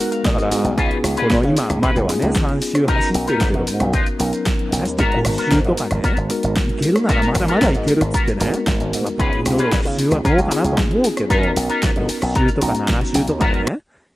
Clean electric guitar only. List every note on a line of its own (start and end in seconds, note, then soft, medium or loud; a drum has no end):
0.00 0.11 F#5 medium
0.11 0.24 F5 medium
0.11 muted clean electric guitar stroke soft
0.25 0.74 D#5 medium
0.51 muted clean electric guitar stroke soft
0.77 0.97 C#4 loud
0.77 0.97 F4 medium
0.77 0.98 B4 loud
1.17 1.37 C#4 medium
1.17 1.37 F4 medium
1.17 1.37 B4 medium
1.56 muted clean electric guitar stroke soft
1.82 1.96 C#4 medium
1.82 1.96 F4 medium
1.82 1.96 B4 medium
2.09 muted clean electric guitar stroke medium
2.22 muted clean electric guitar stroke soft
2.62 muted clean electric guitar stroke soft
2.88 3.08 B3 loud
2.88 3.08 D#4 loud
2.88 3.08 A#4 loud
3.27 3.47 B3 medium
3.27 3.47 D#4 medium
3.27 3.48 A#4 medium
3.67 muted clean electric guitar stroke soft
3.93 4.07 B3 medium
3.93 4.07 D#4 medium
3.93 4.07 F4 medium
4.19 muted clean electric guitar stroke medium
4.33 muted clean electric guitar stroke soft
4.72 muted clean electric guitar stroke soft
4.98 5.18 B3 loud
4.98 5.18 F#4 loud
4.98 5.19 A#4 loud
5.38 5.58 B3 medium
5.38 5.58 F#4 medium
5.38 5.58 A#4 medium
5.77 muted clean electric guitar stroke soft
6.03 6.17 B3 medium
6.03 6.17 F#4 medium
6.03 6.17 A#4 medium
6.30 muted clean electric guitar stroke medium
6.43 muted clean electric guitar stroke soft
6.82 muted clean electric guitar stroke soft
7.08 7.29 B3 loud
7.08 7.29 F#4 loud
7.08 7.29 A#4 loud
7.48 7.68 B3 medium
7.48 7.68 F#4 medium
7.48 7.69 A#4 medium
7.87 muted clean electric guitar stroke soft
8.14 8.27 B3 medium
8.14 8.28 F#4 medium
8.14 8.28 A#4 medium
8.40 muted clean electric guitar stroke medium
8.53 muted clean electric guitar stroke soft
8.93 muted clean electric guitar stroke soft
9.19 9.39 C#4 loud
9.19 9.39 F4 loud
9.19 9.40 B4 loud
9.59 9.79 C#4 medium
9.59 9.79 F4 medium
9.59 9.79 B4 loud
9.98 muted clean electric guitar stroke soft
10.24 10.38 C#4 medium
10.24 10.38 F4 medium
10.24 10.38 A#4 medium
10.50 muted clean electric guitar stroke medium
10.64 muted clean electric guitar stroke soft
11.03 muted clean electric guitar stroke soft
11.30 11.50 B3 loud
11.30 11.50 D#4 loud
11.30 11.50 A#4 loud
11.69 11.89 B3 medium
11.69 11.89 D#4 medium
11.69 11.90 A#4 loud
12.09 muted clean electric guitar stroke soft
12.35 12.48 B3 medium
12.35 12.49 D#4 medium
12.35 12.49 A#4 medium
12.61 muted clean electric guitar stroke medium
12.74 muted clean electric guitar stroke soft
13.14 muted clean electric guitar stroke soft
13.40 13.60 B3 loud
13.40 13.60 F#4 loud
13.40 13.61 A#4 loud